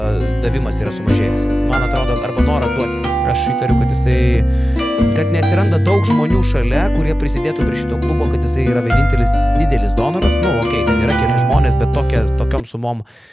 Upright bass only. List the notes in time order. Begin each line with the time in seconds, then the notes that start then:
Already playing: A1
1.07 G1
2.38 D2
3.69 C2
5.01 G2
6.30 G1
7.61 D2
8.92 G1
10.22 D2
11.52 C2